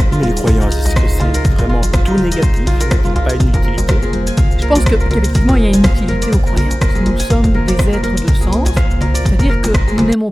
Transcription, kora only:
0, 0, Header, 1, 2, 480
1, 0, Start_track
1, 0, Tempo, 487805
1, 1426, Time_signature, 4, 2, 24, 8
1, 9986, End_track
2, 0, Start_track
2, 0, Title_t, "Kora"
2, 0, Program_c, 0, 46
2, 0, Note_on_c, 0, 63, 78
2, 0, Note_on_c, 0, 65, 78
2, 0, Note_on_c, 0, 70, 77
2, 0, Note_on_c, 0, 72, 83
2, 0, Note_on_c, 0, 75, 81
2, 116, Note_off_c, 0, 65, 0
2, 120, Note_on_c, 0, 65, 82
2, 221, Note_off_c, 0, 65, 0
2, 225, Note_on_c, 0, 65, 74
2, 455, Note_off_c, 0, 75, 0
2, 460, Note_off_c, 0, 65, 0
2, 464, Note_on_c, 0, 65, 90
2, 593, Note_off_c, 0, 63, 0
2, 597, Note_on_c, 0, 63, 85
2, 676, Note_off_c, 0, 72, 0
2, 837, Note_on_c, 0, 75, 81
2, 945, Note_on_c, 0, 72, 86
2, 1135, Note_off_c, 0, 70, 0
2, 1182, Note_off_c, 0, 65, 0
2, 1186, Note_on_c, 0, 65, 78
2, 1322, Note_on_c, 0, 70, 76
2, 1556, Note_off_c, 0, 65, 0
2, 1560, Note_on_c, 0, 65, 78
2, 1662, Note_off_c, 0, 65, 0
2, 1666, Note_on_c, 0, 65, 78
2, 1890, Note_off_c, 0, 75, 0
2, 1903, Note_off_c, 0, 65, 0
2, 1907, Note_on_c, 0, 65, 85
2, 2036, Note_off_c, 0, 63, 0
2, 2040, Note_on_c, 0, 63, 77
2, 2113, Note_off_c, 0, 72, 0
2, 2281, Note_on_c, 0, 75, 80
2, 2385, Note_on_c, 0, 72, 88
2, 2575, Note_off_c, 0, 70, 0
2, 2622, Note_off_c, 0, 65, 0
2, 2626, Note_on_c, 0, 65, 80
2, 2759, Note_on_c, 0, 70, 78
2, 2994, Note_off_c, 0, 65, 0
2, 2998, Note_on_c, 0, 65, 82
2, 3100, Note_off_c, 0, 65, 0
2, 3104, Note_on_c, 0, 65, 80
2, 3334, Note_off_c, 0, 75, 0
2, 3475, Note_off_c, 0, 70, 0
2, 3479, Note_on_c, 0, 70, 77
2, 3554, Note_off_c, 0, 72, 0
2, 3582, Note_off_c, 0, 70, 0
2, 3586, Note_on_c, 0, 70, 77
2, 3637, Note_off_c, 0, 63, 0
2, 3823, Note_off_c, 0, 70, 0
2, 3827, Note_on_c, 0, 70, 79
2, 3963, Note_on_c, 0, 68, 76
2, 4203, Note_on_c, 0, 80, 79
2, 4306, Note_on_c, 0, 77, 85
2, 4543, Note_off_c, 0, 70, 0
2, 4547, Note_on_c, 0, 70, 78
2, 4593, Note_off_c, 0, 65, 0
2, 4683, Note_on_c, 0, 74, 79
2, 4918, Note_off_c, 0, 70, 0
2, 4922, Note_on_c, 0, 70, 81
2, 5022, Note_off_c, 0, 70, 0
2, 5026, Note_on_c, 0, 70, 75
2, 5089, Note_off_c, 0, 80, 0
2, 5260, Note_off_c, 0, 70, 0
2, 5264, Note_on_c, 0, 70, 83
2, 5288, Note_off_c, 0, 77, 0
2, 5305, Note_off_c, 0, 68, 0
2, 5402, Note_on_c, 0, 68, 77
2, 5643, Note_on_c, 0, 80, 80
2, 5747, Note_on_c, 0, 77, 81
2, 5774, Note_off_c, 0, 74, 0
2, 5984, Note_off_c, 0, 70, 0
2, 5988, Note_on_c, 0, 70, 73
2, 6121, Note_on_c, 0, 74, 78
2, 6360, Note_off_c, 0, 70, 0
2, 6364, Note_on_c, 0, 70, 82
2, 6463, Note_off_c, 0, 70, 0
2, 6467, Note_on_c, 0, 70, 81
2, 6529, Note_off_c, 0, 80, 0
2, 6703, Note_off_c, 0, 70, 0
2, 6706, Note_on_c, 0, 70, 86
2, 6729, Note_off_c, 0, 77, 0
2, 6744, Note_off_c, 0, 68, 0
2, 6842, Note_on_c, 0, 68, 82
2, 7082, Note_on_c, 0, 80, 76
2, 7187, Note_on_c, 0, 77, 82
2, 7212, Note_off_c, 0, 74, 0
2, 7423, Note_off_c, 0, 70, 0
2, 7427, Note_on_c, 0, 70, 81
2, 7559, Note_on_c, 0, 74, 78
2, 7799, Note_off_c, 0, 70, 0
2, 7803, Note_on_c, 0, 70, 77
2, 7901, Note_off_c, 0, 70, 0
2, 7905, Note_on_c, 0, 70, 72
2, 7968, Note_off_c, 0, 80, 0
2, 8139, Note_off_c, 0, 70, 0
2, 8142, Note_on_c, 0, 70, 88
2, 8170, Note_off_c, 0, 77, 0
2, 8185, Note_off_c, 0, 68, 0
2, 8276, Note_on_c, 0, 68, 83
2, 8520, Note_on_c, 0, 80, 78
2, 8622, Note_on_c, 0, 77, 82
2, 8649, Note_off_c, 0, 74, 0
2, 8859, Note_off_c, 0, 70, 0
2, 8863, Note_on_c, 0, 70, 80
2, 8997, Note_on_c, 0, 74, 78
2, 9236, Note_off_c, 0, 70, 0
2, 9240, Note_on_c, 0, 70, 77
2, 9339, Note_off_c, 0, 70, 0
2, 9343, Note_on_c, 0, 70, 79
2, 9406, Note_off_c, 0, 80, 0
2, 9581, Note_off_c, 0, 70, 0
2, 9585, Note_on_c, 0, 70, 85
2, 9605, Note_off_c, 0, 77, 0
2, 9618, Note_off_c, 0, 68, 0
2, 9718, Note_on_c, 0, 68, 81
2, 9986, Note_off_c, 0, 68, 0
2, 9986, Note_off_c, 0, 70, 0
2, 9986, Note_off_c, 0, 74, 0
2, 9986, End_track
0, 0, End_of_file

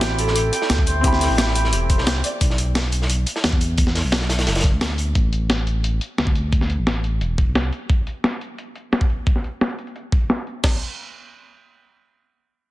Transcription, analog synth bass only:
0, 0, Header, 1, 2, 480
1, 0, Start_track
1, 0, Tempo, 342857
1, 1456, Time_signature, 4, 2, 24, 8
1, 17790, End_track
2, 0, Start_track
2, 0, Title_t, "Analog synth bass"
2, 0, Program_c, 0, 38
2, 0, Note_on_c, 0, 33, 101
2, 718, Note_off_c, 0, 33, 0
2, 979, Note_on_c, 0, 38, 95
2, 1798, Note_off_c, 0, 38, 0
2, 1818, Note_on_c, 0, 33, 87
2, 2419, Note_on_c, 0, 28, 100
2, 2440, Note_off_c, 0, 33, 0
2, 2779, Note_on_c, 0, 36, 90
2, 2800, Note_off_c, 0, 28, 0
2, 3118, Note_off_c, 0, 36, 0
2, 3377, Note_on_c, 0, 35, 96
2, 4557, Note_off_c, 0, 35, 0
2, 4814, Note_on_c, 0, 40, 96
2, 5636, Note_off_c, 0, 40, 0
2, 5657, Note_on_c, 0, 35, 84
2, 6258, Note_on_c, 0, 30, 100
2, 6279, Note_off_c, 0, 35, 0
2, 6615, Note_on_c, 0, 38, 88
2, 6636, Note_off_c, 0, 30, 0
2, 7196, Note_off_c, 0, 38, 0
2, 7215, Note_on_c, 0, 33, 98
2, 8396, Note_off_c, 0, 33, 0
2, 8656, Note_on_c, 0, 38, 93
2, 9477, Note_off_c, 0, 38, 0
2, 9496, Note_on_c, 0, 33, 84
2, 10095, Note_on_c, 0, 28, 98
2, 10116, Note_off_c, 0, 33, 0
2, 10455, Note_on_c, 0, 36, 88
2, 10476, Note_off_c, 0, 28, 0
2, 10796, Note_off_c, 0, 36, 0
2, 17790, End_track
0, 0, End_of_file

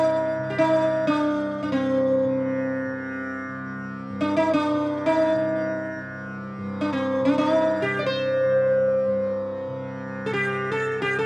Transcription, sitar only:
0, 0, Header, 1, 2, 480
1, 0, Start_track
1, 0, Tempo, 500000
1, 10802, End_track
2, 0, Start_track
2, 0, Title_t, "Sitar"
2, 0, Program_c, 0, 104
2, 0, Note_on_c, 0, 63, 68
2, 480, Note_on_c, 0, 67, 50
2, 504, Note_off_c, 0, 63, 0
2, 547, Note_off_c, 0, 67, 0
2, 561, Note_on_c, 0, 63, 65
2, 1025, Note_off_c, 0, 63, 0
2, 1029, Note_on_c, 0, 62, 67
2, 1550, Note_off_c, 0, 62, 0
2, 1562, Note_on_c, 0, 62, 46
2, 1633, Note_off_c, 0, 62, 0
2, 1652, Note_on_c, 0, 60, 57
2, 2820, Note_off_c, 0, 60, 0
2, 4039, Note_on_c, 0, 62, 66
2, 4187, Note_off_c, 0, 62, 0
2, 4191, Note_on_c, 0, 63, 69
2, 4350, Note_off_c, 0, 63, 0
2, 4354, Note_on_c, 0, 62, 74
2, 4854, Note_off_c, 0, 62, 0
2, 4858, Note_on_c, 0, 63, 63
2, 5749, Note_off_c, 0, 63, 0
2, 6538, Note_on_c, 0, 62, 58
2, 6646, Note_off_c, 0, 62, 0
2, 6649, Note_on_c, 0, 60, 60
2, 6957, Note_off_c, 0, 60, 0
2, 6961, Note_on_c, 0, 62, 64
2, 7081, Note_off_c, 0, 62, 0
2, 7085, Note_on_c, 0, 62, 65
2, 7200, Note_off_c, 0, 62, 0
2, 7200, Note_on_c, 0, 63, 65
2, 7509, Note_on_c, 0, 67, 63
2, 7518, Note_off_c, 0, 63, 0
2, 7670, Note_on_c, 0, 74, 51
2, 7684, Note_off_c, 0, 67, 0
2, 7738, Note_off_c, 0, 74, 0
2, 7742, Note_on_c, 0, 72, 71
2, 8917, Note_off_c, 0, 72, 0
2, 9852, Note_on_c, 0, 69, 56
2, 9917, Note_off_c, 0, 69, 0
2, 9921, Note_on_c, 0, 67, 72
2, 10284, Note_off_c, 0, 67, 0
2, 10288, Note_on_c, 0, 69, 75
2, 10574, Note_off_c, 0, 69, 0
2, 10577, Note_on_c, 0, 67, 77
2, 10735, Note_off_c, 0, 67, 0
2, 10739, Note_on_c, 0, 69, 75
2, 10802, Note_off_c, 0, 69, 0
2, 10802, End_track
0, 0, End_of_file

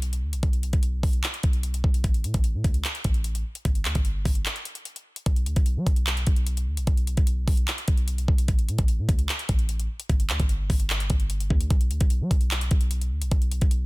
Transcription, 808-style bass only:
0, 0, Header, 1, 2, 480
1, 0, Start_track
1, 0, Tempo, 402685
1, 513, Time_signature, 4, 2, 24, 8
1, 16520, End_track
2, 0, Start_track
2, 0, Title_t, "808-style bass"
2, 0, Program_c, 0, 38
2, 0, Note_on_c, 0, 35, 109
2, 273, Note_on_c, 0, 38, 97
2, 291, Note_off_c, 0, 35, 0
2, 392, Note_on_c, 0, 35, 100
2, 410, Note_off_c, 0, 38, 0
2, 506, Note_off_c, 0, 35, 0
2, 513, Note_on_c, 0, 35, 109
2, 858, Note_off_c, 0, 35, 0
2, 873, Note_on_c, 0, 35, 99
2, 1218, Note_off_c, 0, 35, 0
2, 1232, Note_on_c, 0, 35, 105
2, 1462, Note_off_c, 0, 35, 0
2, 1713, Note_on_c, 0, 35, 108
2, 2173, Note_off_c, 0, 35, 0
2, 2193, Note_on_c, 0, 35, 104
2, 2423, Note_off_c, 0, 35, 0
2, 2433, Note_on_c, 0, 33, 105
2, 2673, Note_on_c, 0, 45, 100
2, 2691, Note_off_c, 0, 33, 0
2, 2787, Note_off_c, 0, 45, 0
2, 2793, Note_on_c, 0, 33, 108
2, 3033, Note_on_c, 0, 45, 105
2, 3050, Note_off_c, 0, 33, 0
2, 3147, Note_off_c, 0, 45, 0
2, 3152, Note_on_c, 0, 37, 103
2, 3383, Note_off_c, 0, 37, 0
2, 3633, Note_on_c, 0, 33, 110
2, 4094, Note_off_c, 0, 33, 0
2, 4352, Note_on_c, 0, 31, 104
2, 4592, Note_on_c, 0, 38, 100
2, 4610, Note_off_c, 0, 31, 0
2, 4706, Note_off_c, 0, 38, 0
2, 4713, Note_on_c, 0, 31, 99
2, 5058, Note_off_c, 0, 31, 0
2, 5071, Note_on_c, 0, 31, 102
2, 5302, Note_off_c, 0, 31, 0
2, 6273, Note_on_c, 0, 35, 104
2, 6512, Note_on_c, 0, 38, 104
2, 6530, Note_off_c, 0, 35, 0
2, 6626, Note_off_c, 0, 38, 0
2, 6633, Note_on_c, 0, 35, 105
2, 6873, Note_on_c, 0, 54, 99
2, 6891, Note_off_c, 0, 35, 0
2, 6987, Note_off_c, 0, 54, 0
2, 6992, Note_on_c, 0, 35, 101
2, 7453, Note_off_c, 0, 35, 0
2, 7474, Note_on_c, 0, 35, 114
2, 7953, Note_on_c, 0, 38, 101
2, 7970, Note_off_c, 0, 35, 0
2, 8073, Note_on_c, 0, 35, 100
2, 8091, Note_off_c, 0, 38, 0
2, 8187, Note_off_c, 0, 35, 0
2, 8192, Note_on_c, 0, 35, 109
2, 8538, Note_off_c, 0, 35, 0
2, 8553, Note_on_c, 0, 35, 100
2, 8898, Note_off_c, 0, 35, 0
2, 8912, Note_on_c, 0, 35, 101
2, 9142, Note_off_c, 0, 35, 0
2, 9393, Note_on_c, 0, 35, 111
2, 9854, Note_off_c, 0, 35, 0
2, 9873, Note_on_c, 0, 35, 102
2, 10103, Note_off_c, 0, 35, 0
2, 10112, Note_on_c, 0, 33, 102
2, 10352, Note_on_c, 0, 45, 103
2, 10370, Note_off_c, 0, 33, 0
2, 10466, Note_off_c, 0, 45, 0
2, 10473, Note_on_c, 0, 33, 105
2, 10712, Note_on_c, 0, 45, 103
2, 10730, Note_off_c, 0, 33, 0
2, 10826, Note_off_c, 0, 45, 0
2, 10832, Note_on_c, 0, 37, 109
2, 11062, Note_off_c, 0, 37, 0
2, 11313, Note_on_c, 0, 33, 110
2, 11773, Note_off_c, 0, 33, 0
2, 12034, Note_on_c, 0, 31, 106
2, 12272, Note_on_c, 0, 38, 102
2, 12290, Note_off_c, 0, 31, 0
2, 12386, Note_off_c, 0, 38, 0
2, 12394, Note_on_c, 0, 31, 104
2, 12739, Note_off_c, 0, 31, 0
2, 12751, Note_on_c, 0, 31, 103
2, 13213, Note_off_c, 0, 31, 0
2, 13232, Note_on_c, 0, 31, 109
2, 13693, Note_off_c, 0, 31, 0
2, 13712, Note_on_c, 0, 38, 107
2, 13943, Note_off_c, 0, 38, 0
2, 13953, Note_on_c, 0, 35, 103
2, 14195, Note_on_c, 0, 38, 102
2, 14212, Note_off_c, 0, 35, 0
2, 14308, Note_off_c, 0, 38, 0
2, 14313, Note_on_c, 0, 35, 110
2, 14554, Note_on_c, 0, 54, 101
2, 14572, Note_off_c, 0, 35, 0
2, 14667, Note_off_c, 0, 54, 0
2, 14672, Note_on_c, 0, 35, 104
2, 15133, Note_off_c, 0, 35, 0
2, 15153, Note_on_c, 0, 35, 109
2, 15632, Note_on_c, 0, 38, 97
2, 15650, Note_off_c, 0, 35, 0
2, 15752, Note_on_c, 0, 35, 102
2, 15769, Note_off_c, 0, 38, 0
2, 15866, Note_off_c, 0, 35, 0
2, 15872, Note_on_c, 0, 35, 111
2, 16218, Note_off_c, 0, 35, 0
2, 16232, Note_on_c, 0, 35, 103
2, 16520, Note_off_c, 0, 35, 0
2, 16520, End_track
0, 0, End_of_file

